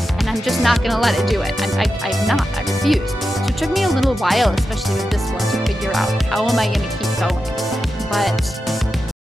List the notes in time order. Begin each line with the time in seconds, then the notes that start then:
Already playing: F3 A3 C4 E4 A4, reverse cymbal
0.08 F2, kick, closed hi-hat, shaker
0.21 F1, kick, snare, closed hi-hat, shaker
0.36 closed hi-hat, shaker
0.48 F2 F3 A3 C4 E4 D5, open hi-hat, shaker
0.63 F2, closed hi-hat, shaker
0.75 G1 G3 B3 D4 F#4 B4 F#5 D6, kick, closed hi-hat, shaker
0.90 closed hi-hat, shaker
1.03 G2 D5, open hi-hat, shaker
1.16 G2 G3 B3 D4 F#4 B4, closed hi-hat, shaker
1.30 G1, kick, snare, closed hi-hat, shaker
1.45 closed hi-hat, shaker
1.58 G2, open hi-hat, shaker
1.72 G2, closed hi-hat, shaker
1.85 G1 E5, kick, closed hi-hat, shaker
1.99 closed hi-hat, shaker
2.12 G2, open hi-hat, shaker
2.27 G2, closed hi-hat, shaker
2.39 G1 D5, kick, snare, closed hi-hat, shaker
2.54 closed hi-hat, shaker
2.67 G2 D5, open hi-hat, shaker
2.81 G2, closed hi-hat, shaker
2.93 G1 G3 B3 D4 F#4 B4, kick, closed hi-hat, shaker
3.08 closed hi-hat, shaker
3.21 G2 G4, open hi-hat, shaker
3.34 G2 G3 B3 D4 B4 F#5, closed hi-hat, shaker
3.48 G1, kick, snare, closed hi-hat, shaker
3.63 closed hi-hat, shaker
3.76 G2, open hi-hat, shaker
3.90 G2, closed hi-hat, shaker
4.03 G1, kick, closed hi-hat, shaker
4.17 closed hi-hat, shaker
4.30 G2, snare, open hi-hat, shaker
4.45 G2, kick, closed hi-hat, shaker
4.58 G1, kick, snare, closed hi-hat, shaker
4.72 closed hi-hat, shaker
4.85 G2, open hi-hat, shaker
4.99 G2, closed hi-hat, shaker
5.11 A1 A3 C4 E4 G4 A4 C5 A5 E6, kick, closed hi-hat, shaker
5.27 closed hi-hat, shaker
5.39 A2 D5, open hi-hat, shaker
5.53 A2 A3 C4 E4 G4 C5, closed hi-hat, shaker
5.66 A1, kick, snare, closed hi-hat, shaker
5.81 closed hi-hat, shaker
5.94 A2, open hi-hat, shaker
6.08 A2, closed hi-hat, shaker
6.20 A1 E5, kick, closed hi-hat, shaker
6.36 closed hi-hat, shaker
6.48 A2, open hi-hat, shaker
6.63 A2, closed hi-hat, shaker
6.75 A1 D5, kick, snare, closed hi-hat, shaker
6.90 closed hi-hat, shaker
7.03 A2 D5, open hi-hat, shaker
7.17 A2, closed hi-hat, shaker
7.30 A1 A3 C4 E4 G4 C5 F#6, kick, closed hi-hat, shaker
7.45 closed hi-hat, shaker
7.57 A2 A4, open hi-hat, shaker
7.71 A2 A3 C4 E4 G4 C5, closed hi-hat, shaker
7.84 A1, kick, snare, closed hi-hat, shaker
8.00 closed hi-hat, shaker
8.12 A2, open hi-hat, shaker
8.27 A2, closed hi-hat, shaker
8.39 A1, kick, closed hi-hat, shaker
8.54 closed hi-hat, shaker
8.67 A2, snare, open hi-hat, shaker
8.81 A2, kick, shaker
8.94 A1, kick, snare, closed hi-hat, shaker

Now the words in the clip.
and I'm just not going to let it do it. I'm, I, I'm not. I refuse. So it took me a little while, especially with this one, to figure out how am I going to keep going. But